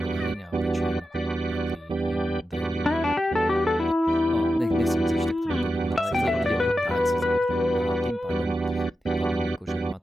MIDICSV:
0, 0, Header, 1, 3, 480
1, 0, Start_track
1, 0, Key_signature, 1, "minor"
1, 0, Tempo, 621118
1, 37, Time_signature, 4, 2, 24, 8
1, 7678, End_track
2, 0, Start_track
2, 0, Title_t, "Electric slide guitar"
2, 0, Program_c, 0, 29
2, 0, Note_on_c, 0, 76, 95
2, 196, Note_off_c, 0, 76, 0
2, 196, Note_on_c, 0, 74, 95
2, 1448, Note_off_c, 0, 74, 0
2, 2210, Note_on_c, 0, 64, 71
2, 2333, Note_off_c, 0, 64, 0
2, 2349, Note_on_c, 0, 62, 77
2, 2443, Note_off_c, 0, 62, 0
2, 2452, Note_on_c, 0, 67, 76
2, 2575, Note_off_c, 0, 67, 0
2, 2592, Note_on_c, 0, 69, 77
2, 2684, Note_off_c, 0, 69, 0
2, 2700, Note_on_c, 0, 67, 72
2, 2819, Note_off_c, 0, 67, 0
2, 2834, Note_on_c, 0, 69, 75
2, 2926, Note_off_c, 0, 69, 0
2, 2934, Note_on_c, 0, 64, 84
2, 4336, Note_off_c, 0, 64, 0
2, 4618, Note_on_c, 0, 76, 79
2, 4739, Note_off_c, 0, 76, 0
2, 4749, Note_on_c, 0, 79, 71
2, 4844, Note_off_c, 0, 79, 0
2, 4849, Note_on_c, 0, 76, 89
2, 4974, Note_off_c, 0, 76, 0
2, 4991, Note_on_c, 0, 74, 73
2, 5085, Note_off_c, 0, 74, 0
2, 5099, Note_on_c, 0, 71, 76
2, 5219, Note_off_c, 0, 71, 0
2, 5235, Note_on_c, 0, 74, 77
2, 5327, Note_off_c, 0, 74, 0
2, 5339, Note_on_c, 0, 71, 87
2, 5562, Note_off_c, 0, 71, 0
2, 5582, Note_on_c, 0, 71, 87
2, 6502, Note_off_c, 0, 71, 0
2, 7678, End_track
3, 0, Start_track
3, 0, Title_t, "Tonewheel organ"
3, 0, Program_c, 1, 16
3, 0, Note_on_c, 1, 40, 80
3, 0, Note_on_c, 1, 55, 73
3, 0, Note_on_c, 1, 59, 71
3, 0, Note_on_c, 1, 62, 76
3, 0, Note_on_c, 1, 66, 88
3, 254, Note_off_c, 1, 40, 0
3, 256, Note_off_c, 1, 55, 0
3, 257, Note_off_c, 1, 59, 0
3, 258, Note_off_c, 1, 62, 0
3, 261, Note_off_c, 1, 66, 0
3, 404, Note_on_c, 1, 40, 92
3, 407, Note_on_c, 1, 55, 78
3, 411, Note_on_c, 1, 59, 86
3, 412, Note_on_c, 1, 62, 77
3, 419, Note_on_c, 1, 66, 103
3, 761, Note_off_c, 1, 40, 0
3, 763, Note_off_c, 1, 55, 0
3, 764, Note_off_c, 1, 59, 0
3, 765, Note_off_c, 1, 62, 0
3, 768, Note_off_c, 1, 66, 0
3, 881, Note_on_c, 1, 40, 77
3, 885, Note_on_c, 1, 55, 65
3, 887, Note_on_c, 1, 59, 74
3, 891, Note_on_c, 1, 62, 69
3, 896, Note_on_c, 1, 66, 88
3, 1342, Note_off_c, 1, 40, 0
3, 1344, Note_off_c, 1, 55, 0
3, 1345, Note_off_c, 1, 59, 0
3, 1347, Note_off_c, 1, 62, 0
3, 1350, Note_off_c, 1, 66, 0
3, 1464, Note_on_c, 1, 40, 78
3, 1468, Note_on_c, 1, 55, 76
3, 1474, Note_on_c, 1, 62, 73
3, 1475, Note_on_c, 1, 59, 80
3, 1480, Note_on_c, 1, 67, 83
3, 1851, Note_off_c, 1, 40, 0
3, 1852, Note_off_c, 1, 55, 0
3, 1856, Note_off_c, 1, 59, 0
3, 1856, Note_off_c, 1, 62, 0
3, 1858, Note_off_c, 1, 67, 0
3, 1947, Note_on_c, 1, 40, 83
3, 1951, Note_on_c, 1, 55, 78
3, 1955, Note_on_c, 1, 59, 73
3, 1962, Note_on_c, 1, 62, 68
3, 1964, Note_on_c, 1, 66, 87
3, 2414, Note_off_c, 1, 40, 0
3, 2415, Note_off_c, 1, 55, 0
3, 2417, Note_off_c, 1, 59, 0
3, 2421, Note_off_c, 1, 62, 0
3, 2422, Note_off_c, 1, 66, 0
3, 2556, Note_on_c, 1, 40, 74
3, 2558, Note_on_c, 1, 55, 60
3, 2564, Note_on_c, 1, 59, 66
3, 2568, Note_on_c, 1, 62, 64
3, 2572, Note_on_c, 1, 66, 79
3, 3020, Note_off_c, 1, 40, 0
3, 3021, Note_off_c, 1, 55, 0
3, 3024, Note_off_c, 1, 59, 0
3, 3026, Note_off_c, 1, 62, 0
3, 3028, Note_off_c, 1, 66, 0
3, 3143, Note_on_c, 1, 40, 68
3, 3149, Note_on_c, 1, 59, 69
3, 3150, Note_on_c, 1, 55, 55
3, 3153, Note_on_c, 1, 62, 62
3, 3158, Note_on_c, 1, 67, 71
3, 3531, Note_off_c, 1, 40, 0
3, 3534, Note_off_c, 1, 55, 0
3, 3534, Note_off_c, 1, 59, 0
3, 3536, Note_off_c, 1, 62, 0
3, 3538, Note_off_c, 1, 67, 0
3, 3632, Note_on_c, 1, 40, 77
3, 3633, Note_on_c, 1, 55, 80
3, 3636, Note_on_c, 1, 59, 76
3, 3639, Note_on_c, 1, 62, 80
3, 3642, Note_on_c, 1, 66, 102
3, 4096, Note_off_c, 1, 40, 0
3, 4097, Note_off_c, 1, 55, 0
3, 4099, Note_off_c, 1, 59, 0
3, 4100, Note_off_c, 1, 62, 0
3, 4101, Note_off_c, 1, 66, 0
3, 4242, Note_on_c, 1, 40, 89
3, 4247, Note_on_c, 1, 55, 80
3, 4250, Note_on_c, 1, 59, 86
3, 4252, Note_on_c, 1, 62, 75
3, 4258, Note_on_c, 1, 66, 99
3, 4601, Note_off_c, 1, 40, 0
3, 4604, Note_off_c, 1, 55, 0
3, 4605, Note_off_c, 1, 59, 0
3, 4606, Note_off_c, 1, 62, 0
3, 4609, Note_off_c, 1, 66, 0
3, 4722, Note_on_c, 1, 40, 72
3, 4724, Note_on_c, 1, 55, 55
3, 4730, Note_on_c, 1, 59, 58
3, 4734, Note_on_c, 1, 62, 58
3, 4735, Note_on_c, 1, 66, 73
3, 5184, Note_off_c, 1, 40, 0
3, 5185, Note_off_c, 1, 55, 0
3, 5188, Note_off_c, 1, 59, 0
3, 5190, Note_off_c, 1, 62, 0
3, 5191, Note_off_c, 1, 66, 0
3, 5315, Note_on_c, 1, 40, 73
3, 5316, Note_on_c, 1, 55, 66
3, 5319, Note_on_c, 1, 59, 64
3, 5322, Note_on_c, 1, 62, 59
3, 5328, Note_on_c, 1, 66, 76
3, 5697, Note_off_c, 1, 40, 0
3, 5698, Note_off_c, 1, 55, 0
3, 5700, Note_off_c, 1, 59, 0
3, 5701, Note_off_c, 1, 62, 0
3, 5704, Note_off_c, 1, 66, 0
3, 5786, Note_on_c, 1, 40, 66
3, 5794, Note_on_c, 1, 55, 71
3, 5797, Note_on_c, 1, 59, 65
3, 5800, Note_on_c, 1, 62, 64
3, 5803, Note_on_c, 1, 66, 78
3, 6254, Note_off_c, 1, 40, 0
3, 6258, Note_off_c, 1, 55, 0
3, 6260, Note_off_c, 1, 59, 0
3, 6261, Note_off_c, 1, 62, 0
3, 6263, Note_off_c, 1, 66, 0
3, 6406, Note_on_c, 1, 40, 77
3, 6407, Note_on_c, 1, 55, 81
3, 6411, Note_on_c, 1, 59, 68
3, 6417, Note_on_c, 1, 62, 73
3, 6418, Note_on_c, 1, 66, 98
3, 6866, Note_off_c, 1, 40, 0
3, 6867, Note_off_c, 1, 55, 0
3, 6869, Note_off_c, 1, 59, 0
3, 6872, Note_off_c, 1, 62, 0
3, 6872, Note_off_c, 1, 66, 0
3, 6995, Note_on_c, 1, 40, 86
3, 6999, Note_on_c, 1, 55, 73
3, 7000, Note_on_c, 1, 59, 72
3, 7005, Note_on_c, 1, 62, 75
3, 7010, Note_on_c, 1, 66, 98
3, 7378, Note_off_c, 1, 40, 0
3, 7380, Note_off_c, 1, 55, 0
3, 7380, Note_off_c, 1, 59, 0
3, 7383, Note_off_c, 1, 62, 0
3, 7385, Note_off_c, 1, 66, 0
3, 7472, Note_on_c, 1, 40, 78
3, 7475, Note_on_c, 1, 55, 78
3, 7479, Note_on_c, 1, 59, 77
3, 7484, Note_on_c, 1, 62, 74
3, 7484, Note_on_c, 1, 66, 87
3, 7678, Note_off_c, 1, 40, 0
3, 7678, Note_off_c, 1, 55, 0
3, 7678, Note_off_c, 1, 59, 0
3, 7678, Note_off_c, 1, 62, 0
3, 7678, Note_off_c, 1, 66, 0
3, 7678, End_track
0, 0, End_of_file